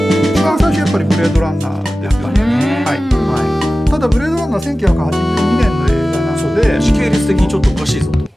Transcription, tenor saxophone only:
0.00 0.35 A4 medium
0.36 0.59 G4 medium
2.12 2.23 B3 medium
2.25 2.39 C4 medium
2.37 2.87 D4 medium
2.87 2.98 D4 medium
3.12 4.08 G4 medium
5.12 5.84 F#4 medium
5.89 6.66 E4 medium
6.64 7.64 D4 medium

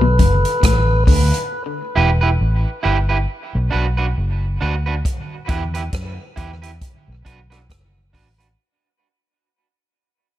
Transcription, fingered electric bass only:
0.01 0.18 B1 medium
0.20 0.43 F#1 medium
0.64 1.04 A1 medium
1.08 1.31 D2 medium
1.97 2.36 E1 loud
2.41 2.64 A1 medium
2.85 3.25 G1 medium
3.55 3.71 B1 loud
3.74 4.13 B1 medium
4.18 4.57 F#1 medium
4.62 5.01 D2 medium
5.49 5.89 E2 medium
5.94 6.17 F#2 loud
6.38 6.78 E2 medium
7.08 7.24 B1 medium
7.26 7.66 B1 medium
7.70 8.10 F#1 medium
8.15 8.54 A1 medium

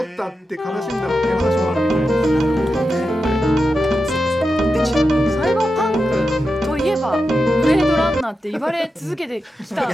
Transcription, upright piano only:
1.07 1.34 G3 medium
1.07 1.34 G4 medium
1.41 1.68 C4 medium
1.41 1.68 C5 medium
1.75 2.02 D#4 medium
1.75 2.02 D#5 medium
2.08 2.21 A#3 medium
2.08 2.21 A#4 medium
2.23 2.51 D#3 medium
2.23 2.51 D#4 medium
2.57 2.71 G3 medium
2.57 2.71 G4 medium
2.75 3.02 C4 medium
2.75 3.02 C5 medium
3.08 3.36 A3 medium
3.08 3.36 A4 medium
3.42 3.69 D#3 medium
3.42 3.69 D#4 medium
3.76 4.03 G3 medium
3.76 4.03 G4 medium
4.08 4.36 C4 medium
4.08 4.37 C5 medium
4.41 4.69 D#4 medium
4.41 4.69 D#5 medium
4.75 4.90 A#3 medium
4.75 4.90 A#4 medium
4.93 5.21 D#3 medium
4.93 5.21 D#4 medium
5.27 5.41 G3 medium
5.27 5.42 G4 medium
5.43 5.71 C4 medium
5.43 5.72 C5 medium
5.77 6.05 A3 medium
5.77 6.05 A4 medium
6.11 6.39 D#3 medium
6.11 6.39 D#4 medium
6.44 6.72 G3 medium
6.44 6.73 G4 medium
6.79 7.07 C4 medium
6.79 7.06 C5 medium
7.12 7.40 D#4 medium
7.12 7.40 D#5 medium
7.46 7.60 A#3 medium
7.46 7.60 A#4 medium
7.62 7.90 D#3 medium
7.62 7.90 D#4 medium
7.97 8.10 G3 medium
7.97 8.10 G4 medium
8.13 8.21 C4 medium
8.13 8.21 C5 medium

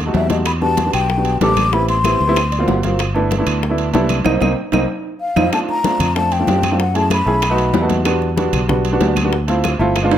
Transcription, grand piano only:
0.05 0.22 G3 medium
0.05 0.23 A3 medium
0.05 0.23 D#4 medium
0.05 0.24 F#4 medium
0.29 0.45 G3 medium
0.29 0.46 A3 medium
0.29 0.46 D#4 medium
0.29 0.46 F#4 medium
0.61 0.78 G3 medium
0.61 0.78 B3 medium
0.61 0.79 D4 medium
0.61 0.79 F#4 medium
0.85 1.07 G3 medium
0.85 1.08 B3 medium
0.85 1.08 D4 medium
0.85 1.08 F#4 medium
1.17 1.34 G3 medium
1.17 1.34 B3 medium
1.17 1.34 D4 medium
1.17 1.35 F#4 medium
1.41 1.63 G3 medium
1.41 1.63 B3 medium
1.41 1.64 D4 medium
1.41 1.64 A4 medium
1.72 1.94 G3 medium
1.72 1.95 B3 medium
1.72 1.95 C4 medium
1.72 1.95 E4 medium
2.04 2.21 G3 medium
2.04 2.21 B3 medium
2.04 2.21 C4 medium
2.04 2.22 E4 medium
2.27 2.36 G3 medium
2.27 2.36 B3 medium
2.27 2.36 C4 medium
2.27 2.36 E4 loud
2.52 2.67 D5 medium
2.58 2.76 F#3 medium
2.58 2.76 A#3 medium
2.58 2.76 C4 medium
2.58 2.77 F4 medium
2.68 2.97 F#5 medium
2.83 2.99 F#3 medium
2.83 2.99 A#3 medium
2.83 3.00 C4 medium
2.83 3.00 F4 medium
3.14 3.31 A3 medium
3.14 3.32 B3 medium
3.14 3.32 D4 medium
3.14 3.32 E4 medium
3.38 3.61 A3 medium
3.38 3.61 B3 medium
3.38 3.61 D4 medium
3.38 3.62 E4 medium
3.69 3.87 A3 medium
3.69 3.87 B3 medium
3.69 3.87 D4 medium
3.69 3.88 E4 medium
3.93 4.16 A3 medium
3.93 4.16 B3 medium
3.93 4.17 D4 medium
3.93 4.17 E4 loud
4.25 4.36 A#3 medium
4.25 4.36 C4 medium
4.25 4.36 D#4 medium
4.42 4.52 A#3 medium
4.42 4.52 C4 medium
4.42 4.52 D#4 medium
4.73 4.83 A#3 medium
4.73 4.83 C4 medium
4.73 4.83 D#4 medium
5.37 5.47 C4 medium
5.37 5.47 D#4 medium
5.37 5.47 F4 medium
5.52 5.74 A3 medium
5.52 5.75 C4 medium
5.52 5.75 D4 medium
5.52 5.75 F4 medium
5.83 6.06 A3 medium
5.83 6.06 C4 medium
5.83 6.07 D4 medium
5.83 6.07 F4 medium
6.15 6.32 A3 medium
6.15 6.33 C4 medium
6.15 6.33 D4 medium
6.15 6.33 F4 medium
6.39 6.61 A3 medium
6.39 6.62 C4 medium
6.39 6.62 D4 medium
6.39 6.62 F4 medium
6.71 6.79 A3 medium
6.71 6.79 C4 medium
6.71 6.80 D4 medium
6.71 6.80 F4 medium
6.94 7.17 A3 medium
6.94 7.17 C#4 medium
6.94 7.17 E4 medium
6.94 7.18 G#4 medium
7.26 7.42 A3 medium
7.26 7.42 C#4 medium
7.26 7.43 E4 medium
7.26 7.43 G#4 medium
7.50 7.72 A3 medium
7.50 7.72 B3 medium
7.50 7.73 D#4 medium
7.50 7.73 F#4 loud
7.81 7.98 A3 medium
7.81 7.99 B3 medium
7.81 7.99 D#4 medium
7.81 7.99 F#4 medium
8.05 8.27 G3 medium
8.05 8.28 B3 medium
8.05 8.28 D4 medium
8.05 8.28 F#4 medium
8.36 8.59 G3 medium
8.36 8.59 B3 medium
8.36 8.60 D4 medium
8.36 8.60 F#4 loud
8.68 8.85 G3 medium
8.68 8.86 B3 medium
8.68 8.86 D4 medium
8.68 8.86 F#4 medium
8.92 9.14 G3 medium
8.92 9.15 B3 medium
8.92 9.15 D4 medium
8.92 9.15 F#4 loud
9.24 9.32 G3 medium
9.24 9.32 B3 medium
9.24 9.32 D4 medium
9.24 9.33 F#4 medium
9.47 9.70 A3 medium
9.47 9.70 C4 medium
9.47 9.71 E4 medium
9.47 9.71 F4 medium
9.79 9.95 A3 medium
9.79 9.96 C4 medium
9.79 9.96 E4 medium
9.79 9.96 F4 loud
10.03 10.17 G#3 medium
10.03 10.17 B3 medium
10.03 10.17 D4 medium
10.03 10.17 F4 loud

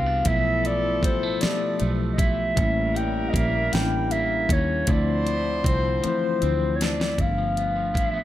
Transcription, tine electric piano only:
0.00 0.28 G3 medium
0.00 0.28 B3 medium
0.00 0.27 D4 medium
0.00 0.28 F#4 medium
0.00 0.28 G4 medium
0.25 1.09 F3 medium
0.25 1.09 A3 medium
0.25 1.10 B3 medium
0.29 1.11 E4 medium
1.40 2.24 F3 medium
1.40 2.25 A3 medium
1.40 2.26 B3 medium
1.45 2.27 G4 medium
2.56 3.39 G3 medium
2.56 3.40 A#3 medium
2.56 3.41 C#4 medium
2.61 3.42 E4 medium
3.71 4.55 G3 medium
3.71 4.56 A#3 medium
3.71 4.57 C#4 medium
3.77 3.81 D4 medium
3.83 4.61 E4 medium
4.86 5.70 F3 medium
4.86 5.71 A3 medium
4.86 5.72 C4 medium
4.92 5.73 E4 medium
6.02 6.09 E3 medium
6.02 6.86 A3 medium
6.02 6.87 C4 medium
6.07 6.89 F3 medium
6.07 6.88 E4 medium
7.17 8.01 F3 medium
7.17 8.02 A3 medium
7.17 8.03 B3 medium
7.23 7.27 D#4 medium
7.29 8.07 D4 medium

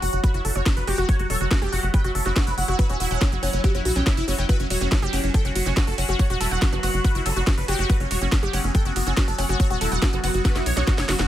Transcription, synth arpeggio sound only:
0.02 0.05 F#5 medium
0.24 0.31 F#4 medium
0.34 0.39 E4 medium
0.56 0.59 C#5 medium
0.87 0.93 G4 loud
0.98 1.03 F#4 loud
1.09 1.16 F#4 medium
1.30 1.35 C#5 medium
1.41 1.44 F#4 medium
1.62 1.67 G4 loud
1.73 1.76 F#5 medium
1.94 1.97 G5 medium
2.04 2.08 F#4 medium
2.26 2.29 F#4 medium
2.36 2.42 F#4 medium
2.58 2.61 F#5 medium
2.68 2.73 F#4 loud
2.79 2.87 F#4 medium
2.90 2.95 F#4 loud
3.00 3.08 E4 medium
3.11 3.16 F#5 loud
3.32 3.35 F#4 medium
3.43 3.46 F#5 medium
3.64 3.72 F#4 medium
3.75 3.80 E4 medium
3.96 4.01 G5 medium
4.07 4.12 E4 medium
4.28 4.31 F#4 medium
4.38 4.44 G5 medium
4.49 4.57 F#4 medium
4.70 4.76 C#5 medium
4.81 4.84 F#4 medium
5.02 5.08 G4 loud
5.13 5.16 F#5 medium
5.34 5.37 G5 medium
5.45 5.48 F#4 medium
5.66 5.69 F#4 medium
5.77 5.82 F#4 medium
5.98 6.01 F#5 medium
6.09 6.14 F#4 loud
6.19 6.27 F#4 medium
6.30 6.35 F#4 loud
6.41 6.48 E4 medium
6.51 6.56 F#5 loud
6.73 6.76 F#4 medium
6.83 6.86 F#5 medium
7.04 7.12 F#4 medium
7.15 7.20 E4 medium
7.36 7.42 F#4 medium
7.68 7.73 G4 loud
7.79 7.84 F#4 loud
7.90 7.97 F#4 medium
8.11 8.16 C#5 medium
8.21 8.25 F#4 medium
8.43 8.48 G4 loud
8.53 8.56 F#5 medium
8.75 8.78 G5 medium
8.85 8.88 F#4 medium
9.07 9.10 F#4 medium
9.17 9.22 F#4 medium
9.38 9.42 F#5 medium
9.49 9.54 F#4 loud
9.70 9.76 F#4 loud
9.81 9.89 E4 medium
9.92 9.97 F#5 loud
10.13 10.16 F#4 medium
10.24 10.27 F#5 medium
10.45 10.53 F#4 medium
10.56 10.61 E4 medium
10.77 10.82 C#5 loud
10.87 10.93 F#4 medium
11.09 11.14 F#4 medium
11.19 11.22 F#5 medium

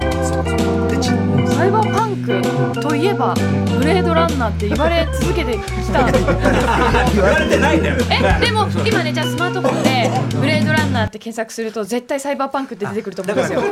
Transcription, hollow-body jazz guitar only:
0.60 0.87 G3 medium
0.60 0.88 A#3 medium
0.60 0.88 E4 medium
1.05 2.35 F3 medium
1.05 2.35 B3 medium
1.05 2.36 D4 medium
3.68 4.26 F3 medium
3.68 4.27 D4 medium
6.00 6.13 D3 medium
6.00 6.14 A3 medium
6.00 6.13 C4 medium
6.00 6.14 F#4 medium
6.46 6.59 G3 medium
6.46 6.60 A#3 medium
6.46 6.60 E4 medium
7.38 7.97 G3 medium
7.38 7.97 A#3 medium
7.38 7.97 E4 medium
9.71 10.29 G3 medium
9.71 10.29 A#3 medium
9.71 10.30 E4 medium
10.33 11.08 D3 medium
10.33 11.08 A3 medium
10.33 11.08 C4 medium
10.33 11.08 F#4 medium

